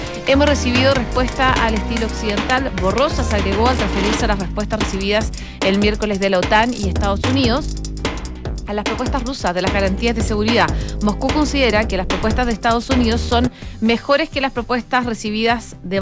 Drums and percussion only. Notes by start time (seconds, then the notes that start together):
0.07 closed hi-hat
0.14 closed hi-hat
0.27 finger snap
0.47 finger snap, closed hi-hat
0.55 closed hi-hat
0.75 finger snap, snare
0.91 finger snap, kick, closed hi-hat
0.95 closed hi-hat
1.12 kick, open hi-hat
1.28 finger snap, closed hi-hat
1.32 closed hi-hat
1.36 closed hi-hat
1.42 closed hi-hat
1.48 kick
1.56 snare, open hi-hat
1.69 closed hi-hat
1.76 finger snap, closed hi-hat
1.97 finger snap, open hi-hat
2.09 closed hi-hat
2.17 closed hi-hat
2.29 finger snap
2.37 snare
2.50 finger snap, closed hi-hat
2.57 kick, closed hi-hat
2.78 finger snap, kick, open hi-hat
2.81 open hi-hat
2.84 open hi-hat
2.87 kick, closed hi-hat, open hi-hat
2.98 finger snap, closed hi-hat
3.11 kick
3.18 open hi-hat
3.22 open hi-hat
3.25 open hi-hat
3.31 finger snap, kick, closed hi-hat, open hi-hat
3.36 snare, closed hi-hat, open hi-hat
3.52 snare
3.66 snare
3.71 closed hi-hat
3.73 closed hi-hat
3.75 closed hi-hat
3.77 snare, closed hi-hat
3.79 closed hi-hat
3.93 snare
3.96 snare
3.98 snare
4.00 snare
4.04 snare, closed hi-hat
4.07 snare
4.10 snare
4.13 snare
4.20 kick, closed hi-hat
4.32 closed hi-hat
4.40 closed hi-hat
4.60 closed hi-hat
4.73 closed hi-hat
4.80 kick, snare, closed hi-hat
4.93 closed hi-hat
5.01 closed hi-hat
5.21 kick, closed hi-hat
5.34 closed hi-hat
5.37 closed hi-hat
5.62 snare, closed hi-hat
5.74 closed hi-hat
5.82 kick, closed hi-hat
5.94 closed hi-hat
6.02 closed hi-hat
6.15 closed hi-hat
6.22 closed hi-hat
6.35 closed hi-hat
6.43 kick, snare, closed hi-hat
6.63 closed hi-hat
6.66 closed hi-hat
6.69 closed hi-hat
6.72 closed hi-hat
6.75 closed hi-hat
6.77 closed hi-hat
6.79 closed hi-hat
6.81 closed hi-hat
6.83 closed hi-hat
6.96 kick, closed hi-hat
7.03 closed hi-hat
7.24 snare, closed hi-hat
7.27 closed hi-hat
7.30 closed hi-hat
7.44 kick, closed hi-hat
7.57 closed hi-hat
7.64 closed hi-hat
7.68 closed hi-hat
7.71 closed hi-hat
7.77 closed hi-hat
7.85 closed hi-hat
7.97 closed hi-hat
8.05 kick, snare, closed hi-hat
8.17 closed hi-hat
8.25 closed hi-hat
8.45 kick
8.58 closed hi-hat
8.86 snare, closed hi-hat
8.98 closed hi-hat
9.06 kick, closed hi-hat
9.19 closed hi-hat
9.26 closed hi-hat
9.39 closed hi-hat
9.47 closed hi-hat
9.59 closed hi-hat
9.67 kick, snare, closed hi-hat
9.79 closed hi-hat
9.87 closed hi-hat
10.08 closed hi-hat
10.20 kick, closed hi-hat
10.28 closed hi-hat
10.48 snare
10.61 closed hi-hat
10.68 kick, closed hi-hat
10.81 closed hi-hat
10.89 closed hi-hat
11.01 closed hi-hat
11.09 closed hi-hat
11.21 closed hi-hat
11.29 kick, snare, closed hi-hat
11.42 closed hi-hat
11.49 closed hi-hat
11.70 kick, closed hi-hat
11.76 kick
11.82 kick, closed hi-hat
11.90 closed hi-hat
12.10 snare, closed hi-hat
12.23 closed hi-hat
12.30 kick, closed hi-hat
12.43 closed hi-hat
12.51 closed hi-hat
12.63 closed hi-hat
12.71 closed hi-hat
12.84 closed hi-hat
12.91 kick, snare, closed hi-hat
13.04 closed hi-hat
13.12 closed hi-hat
13.32 closed hi-hat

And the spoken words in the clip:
Hemos recibido respuesta al estilo occidental. Borrosas agregó al referirse a las respuestas recibidas el miércoles de la OTAN y Estados Unidos a las propuestas rusas de las garantías de seguridad. Moscú considera que las propuestas de Estados Unidos son mejores que las propuestas recibidas de